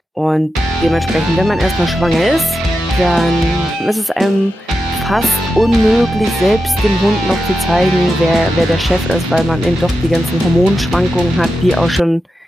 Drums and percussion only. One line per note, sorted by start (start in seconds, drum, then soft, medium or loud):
0.57 kick loud
0.57 crash medium
1.09 snare loud
1.09 crash medium
1.61 kick loud
1.61 crash medium
2.13 snare loud
2.13 crash medium
2.65 kick loud
2.65 crash medium
2.91 kick loud
3.17 snare loud
3.17 crash medium
3.42 kick loud
3.69 crash medium
4.20 snare loud
4.20 crash medium
4.71 kick loud
4.71 crash medium
5.23 snare loud
5.23 crash medium
5.74 kick loud
5.74 crash medium
6.27 snare loud
6.27 crash medium
6.79 kick loud
6.79 crash medium
7.31 snare loud
7.31 crash medium
7.83 high tom medium
8.08 snare medium
8.34 snare medium
8.46 mid tom medium
8.60 snare loud
8.72 floor tom medium
8.86 kick loud
8.86 crash medium
9.11 ride medium
9.38 snare loud
9.38 ride medium
9.63 ride medium
9.77 snare soft
9.89 kick loud
9.89 ride medium
10.03 snare soft
10.15 ride medium
10.40 snare medium
10.40 ride medium
10.66 ride medium
10.80 kick medium
10.93 kick medium
10.93 ride medium
11.19 ride medium
11.44 snare loud
11.44 ride medium
11.71 ride medium
11.85 snare soft
11.96 kick loud
11.96 ride medium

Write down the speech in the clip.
Und dementsprechend, wenn man erstmal schwanger ist, dann ist es einem fast unmöglich, selbst dem Hund noch zu zeigen, wer, wer der Chef ist, weil man eben doch die ganzen Hormonschwankungen hat, die auch schon